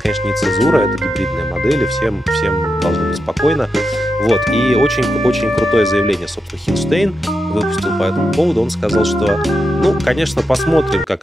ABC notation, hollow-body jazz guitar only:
X:1
M:4/4
L:1/8
Q:"Swing" 1/4=109
K:Ab
V:1 name="Hollow-body jazz guitar"
z2 [A,C_GB] z4 z | z2 [E,G,DF] z4 z | [A,C=D] z [A,CD]3 z3 | [E,G,DF] z4 [E,G,DF] z2 |
[E,G,DF] z [G,DF]3 z3 |]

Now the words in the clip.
конечно, не цензура, это гибридная модель, и всем, всем должно быть спокойно. Вот. И очень, очень крутое заявление, собственно, Хинштейн выпустил по этому поводу. Он сказал, что ну, конечно, посмотрим, как